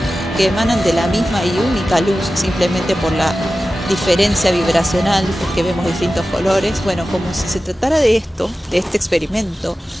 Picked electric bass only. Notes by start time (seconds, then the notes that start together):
0.04 E1
0.18 E1
0.33 G#1
0.49 E1
0.65 D2
0.79 D2
0.95 E1
1.11 B1
1.26 G1
1.56 G2
1.71 G1
1.87 G1
2.17 G1
2.32 E2
2.48 B1
2.63 B1
2.80 B1
2.94 A1
3.09 B1
3.23 F#2
3.39 B1
3.54 B1
3.70 B1
3.84 B1
4.00 B1
4.15 F#2
4.32 B1
4.61 B1
4.76 B1
4.93 E1
5.07 E1
5.22 E1
5.38 D2
5.54 E1
5.68 B1
5.84 E1
5.99 F#1
6.16 G1
6.31 G1
6.45 G1
6.62 D2
6.77 G1
7.08 G1
7.24 G1
7.38 B1